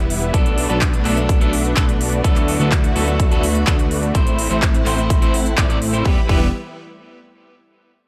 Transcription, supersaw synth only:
0.00 0.31 G3 medium
0.00 0.31 B3 medium
0.00 0.31 E4 medium
0.00 0.31 B4 medium
0.00 0.31 E5 loud
0.34 0.67 A3 medium
0.34 0.67 D4 medium
0.34 0.67 F#4 medium
0.34 0.67 B4 medium
0.34 0.67 D5 loud
0.70 1.02 A3 medium
0.70 1.02 D4 medium
0.70 1.02 F#4 medium
0.70 1.02 B4 medium
0.70 1.02 D5 loud
1.05 1.17 A3 medium
1.05 1.17 D4 medium
1.05 1.17 F#4 medium
1.05 1.17 B4 medium
1.05 1.17 E5 loud
1.41 1.74 A3 medium
1.41 1.74 D4 medium
1.41 1.74 F#4 medium
1.41 1.74 B4 medium
1.41 1.74 E5 loud
1.77 2.22 A3 medium
2.24 2.57 D4 medium
2.24 2.57 F#4 medium
2.24 2.57 B4 medium
2.60 2.93 A3 medium
2.60 2.93 D4 medium
2.60 2.93 F#4 medium
2.60 2.93 B4 medium
2.60 2.93 D5 loud
2.96 3.08 A3 loud
2.96 3.08 D4 medium
2.96 3.08 F#4 medium
2.96 3.08 B4 medium
2.96 3.08 E5 loud
3.31 3.64 A3 medium
3.31 3.64 D4 medium
3.31 3.64 F#4 medium
3.31 3.64 B4 medium
3.31 3.64 E5 medium
3.67 4.12 A3 medium
3.67 4.12 D4 medium
3.67 4.12 F#4 medium
3.67 4.12 D5 loud
4.15 4.48 A3 medium
4.15 4.48 C4 medium
4.15 4.48 E4 medium
4.15 4.48 C5 medium
4.15 4.48 E5 loud
4.51 4.83 A3 medium
4.51 4.83 C4 medium
4.51 4.83 E4 medium
4.51 4.83 C5 medium
4.51 4.83 E5 medium
4.86 4.98 A3 medium
4.86 4.98 C4 medium
4.86 4.98 E4 medium
4.86 4.98 C5 medium
4.86 4.98 F#5 loud
5.22 5.55 A3 medium
5.22 5.55 C4 medium
5.22 5.55 E4 medium
5.22 5.55 C5 medium
5.22 5.55 F#5 medium
5.58 6.02 A3 medium
5.58 6.02 C4 medium
6.05 6.19 G3 medium
6.05 6.19 B3 medium
6.05 6.19 E4 medium
6.05 6.19 B4 medium
6.05 6.19 E5 loud
6.29 6.47 G3 medium
6.29 6.47 B3 medium
6.29 6.47 E4 medium
6.29 6.47 B4 medium
6.29 6.47 E5 loud

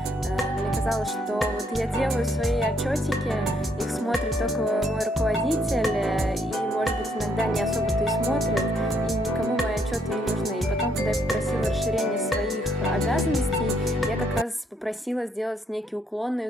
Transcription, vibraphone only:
0.00 0.35 F#5 loud
0.40 1.01 G5 loud
1.02 1.08 G5 medium
1.07 2.13 F#5 loud
2.11 2.74 D5 medium
4.16 4.79 D5 medium
4.84 5.82 E5 medium
5.86 6.49 F#5 loud
6.54 6.88 G5 loud
6.88 7.58 F#5 loud
7.56 9.56 E5 loud
10.63 10.78 D5 loud
10.98 11.67 C5 loud
11.65 12.00 E5 loud
12.00 12.34 D5 loud
12.34 13.00 B4 loud
13.01 14.42 B4 medium

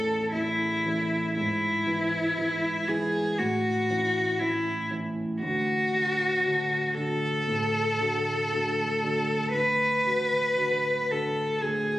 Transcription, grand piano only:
0.00 1.38 E2 soft
0.00 0.35 E3 soft
0.00 0.34 A3 soft
0.00 0.35 C#4 soft
0.34 0.81 E3 soft
0.34 0.81 A3 soft
0.34 0.81 C#4 soft
0.85 1.32 E3 soft
0.85 1.32 A3 soft
0.85 1.33 C#4 soft
1.37 1.86 G#2 soft
1.86 2.33 E3 soft
1.86 2.34 B3 soft
1.86 2.34 E4 soft
2.38 2.84 E3 soft
2.38 2.85 B3 soft
2.38 2.85 E4 soft
2.88 3.34 E3 soft
2.88 3.35 B3 soft
2.88 3.35 E4 soft
3.39 3.88 A2 medium
3.90 4.36 E3 soft
3.90 4.36 C#4 soft
3.90 4.37 E4 soft
4.41 4.87 E3 soft
4.41 4.87 C#4 soft
4.41 4.88 E4 soft
4.91 5.38 E3 soft
4.91 5.38 C#4 soft
4.91 5.38 E4 soft
5.43 5.92 D2 medium
5.94 6.41 D3 soft
5.94 6.41 D4 soft
5.94 6.41 F#4 soft
6.46 6.93 D3 soft
6.46 6.92 D4 soft
6.46 6.93 F#4 soft
6.96 7.44 D3 soft
6.96 7.44 D4 soft
6.96 7.44 F#4 soft
7.48 7.98 A2 medium
8.00 8.47 D3 soft
8.00 8.47 D4 soft
8.00 8.48 F#4 soft
8.53 8.99 D3 soft
8.53 8.99 D4 soft
8.53 8.99 F#4 soft
9.03 9.50 D3 soft
9.03 9.50 D4 soft
9.03 9.50 F#4 soft
9.54 10.04 D2 soft
10.05 10.53 D3 soft
10.05 10.53 D4 soft
10.05 10.54 F#4 soft
10.56 11.05 D3 soft
10.56 11.05 D4 soft
10.56 11.05 F#4 soft
11.10 11.58 D3 soft
11.10 11.58 D4 soft
11.10 11.58 F#4 soft
11.62 11.98 D2 soft

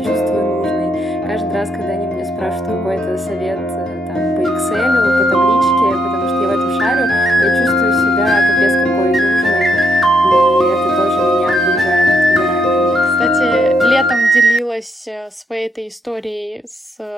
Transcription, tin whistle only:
4.45 4.76 D#6 medium
4.45 4.49 F6 medium
4.75 4.80 G6 medium
4.79 5.36 F6 medium
5.34 5.91 C6 medium
5.92 6.81 D#6 medium
6.80 6.86 A6 medium
6.85 7.10 G6 medium
7.09 7.27 G#6 medium
7.26 7.44 G#6 medium
7.26 7.31 A#6 medium
7.43 7.48 G6 medium
7.43 7.69 G#6 medium
7.67 8.25 F6 medium
8.26 8.83 G#6 medium
9.14 9.20 A#6 medium
9.19 9.41 G#6 medium
9.44 9.62 A6 loud
9.61 9.66 C7 medium
9.65 9.79 A6 loud
9.78 9.83 G#6 medium
9.82 10.04 A6 loud
10.03 10.62 C6 medium
10.61 11.50 D#6 loud
11.49 11.54 A6 medium
11.53 11.78 G6 medium
11.78 12.38 A6 medium
12.36 12.97 D#6 medium
12.95 13.55 F6 medium
13.80 14.12 F6 medium
14.10 14.59 A#6 medium

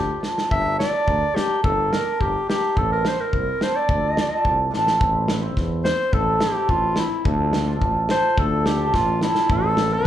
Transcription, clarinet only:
0.00 0.22 G4 medium
0.51 0.77 E5 medium
0.79 1.37 D5 medium
1.35 1.63 G4 loud
1.63 1.94 A4 medium
1.92 2.22 A#4 medium
2.21 2.48 G4 medium
2.49 2.80 G4 medium
2.78 2.91 A4 medium
2.92 3.09 A#4 medium
3.08 3.22 C5 medium
3.21 3.64 A#4 medium
3.63 3.78 C5 medium
3.76 4.74 D5 medium
5.84 6.15 C5 loud
6.13 6.44 A4 medium
6.43 6.72 G4 medium
6.70 7.01 F4 medium
7.00 7.26 E4 medium
8.11 8.40 C5 loud
8.39 8.67 A4 medium
8.66 8.96 G4 medium
8.95 9.22 F4 medium
9.22 9.53 E4 medium
9.52 9.95 A4 loud
9.94 10.06 C5 loud

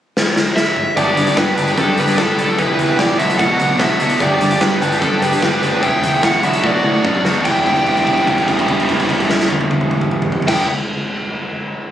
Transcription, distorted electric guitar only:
0.97 1.76 G3 medium
0.97 1.59 B3 medium
0.97 1.57 D4 medium
0.97 1.56 G4 loud
1.57 1.78 B3 medium
1.57 1.78 D4 medium
1.57 1.78 G4 medium
1.77 2.16 G3 medium
1.77 1.99 B3 medium
1.77 1.98 D4 medium
1.77 1.96 G4 medium
1.97 2.17 B3 medium
1.97 2.18 D4 medium
1.97 2.18 G4 medium
2.17 2.57 G3 medium
2.17 2.39 B3 medium
2.17 2.38 D4 medium
2.17 2.37 G4 medium
2.38 2.58 B3 medium
2.38 2.58 D4 medium
2.38 2.57 G4 medium
2.58 3.18 E3 medium
2.58 3.20 B3 medium
2.58 3.18 E4 medium
2.58 3.18 G4 medium
3.19 3.61 B2 medium
3.19 3.38 F#3 medium
3.19 3.40 B3 medium
3.19 3.40 D4 medium
3.19 3.40 F#4 medium
3.39 3.79 F#3 medium
3.39 3.61 B3 medium
3.39 3.60 D4 medium
3.39 3.58 F#4 medium
3.60 3.81 B3 medium
3.60 3.80 D4 medium
3.60 3.81 F#4 medium
3.80 4.19 B2 medium
3.80 4.20 F#3 medium
3.80 4.02 B3 medium
3.80 4.00 D4 loud
3.80 3.99 F#4 medium
4.00 4.21 B3 medium
4.00 4.20 D4 medium
4.00 4.19 F#4 medium
4.21 5.01 G3 medium
4.21 4.83 B3 medium
4.21 4.81 D4 loud
4.21 4.80 G4 loud
4.81 5.02 B3 medium
4.81 5.02 D4 medium
4.81 5.03 G4 medium
5.02 5.41 G3 medium
5.02 5.25 B3 medium
5.02 5.23 D4 medium
5.02 5.22 G4 medium
5.23 5.43 B3 medium
5.23 5.43 D4 medium
5.23 5.43 G4 medium
5.42 5.82 G3 medium
5.42 5.64 B3 medium
5.42 5.62 D4 medium
5.42 5.61 G4 loud
5.63 5.83 B3 medium
5.63 5.82 D4 medium
5.63 5.82 G4 medium
5.83 6.43 E3 loud
5.83 6.43 B3 medium
5.83 6.44 E4 loud
5.83 6.43 G4 loud
6.44 6.86 B2 medium
6.44 6.62 F#3 medium
6.44 6.63 B3 medium
6.44 6.64 D4 medium
6.44 6.65 F#4 medium
6.63 7.04 F#3 medium
6.63 6.85 B3 medium
6.63 6.84 D4 medium
6.63 6.83 F#4 medium
6.84 7.04 B3 medium
6.84 7.04 D4 medium
6.84 7.05 F#4 medium
7.04 7.44 B2 medium
7.04 7.44 F#3 loud
7.04 7.26 B3 medium
7.04 7.25 D4 loud
7.04 7.24 F#4 loud
7.25 7.46 B3 medium
7.25 7.45 D4 medium
7.25 7.44 F#4 medium
7.45 10.46 E3 medium
7.45 10.48 G3 medium
7.45 10.49 B3 loud
7.45 10.51 E4 medium
10.47 10.65 E3 medium
10.47 10.66 G3 medium
10.47 10.67 B3 medium
10.51 10.68 E4 medium

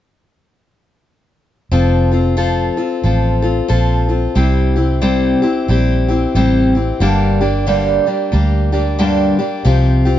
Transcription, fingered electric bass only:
1.72 2.69 F1 medium
3.04 3.60 A1 medium
3.70 4.26 A#1 medium
4.36 5.34 C2 medium
5.69 6.25 A#1 medium
6.35 6.91 A1 medium
7.00 7.98 G1 medium
8.33 9.31 D2 medium
9.65 10.19 C2 medium

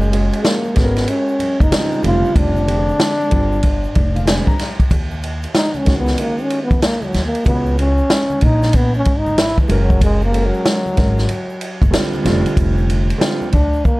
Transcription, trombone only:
0.00 0.46 G#3 medium
0.45 0.79 A#3 medium
0.77 1.11 B3 medium
1.09 1.63 C#4 medium
1.62 2.04 D#4 medium
2.05 2.39 F4 medium
2.38 4.28 D4 loud
5.56 5.79 D#4 medium
5.77 5.98 C#4 medium
5.98 6.22 B3 medium
6.20 6.43 A#3 medium
6.42 6.62 C#4 medium
6.63 6.82 B3 medium
6.84 7.06 A#3 medium
7.05 7.25 F#3 medium
7.25 7.45 A#3 medium
7.47 7.76 B3 loud
7.80 8.45 C#4 loud
8.43 8.77 D#4 loud
8.75 8.96 B3 medium
8.97 9.20 C#4 loud
9.18 9.41 D#4 loud
9.39 9.60 E4 loud
9.60 9.84 E3 medium
9.82 10.02 F#3 medium
10.03 10.22 G#3 loud
10.24 10.47 A#3 medium
10.46 12.05 F#3 medium
13.53 13.87 D4 medium
13.85 13.99 A#3 medium

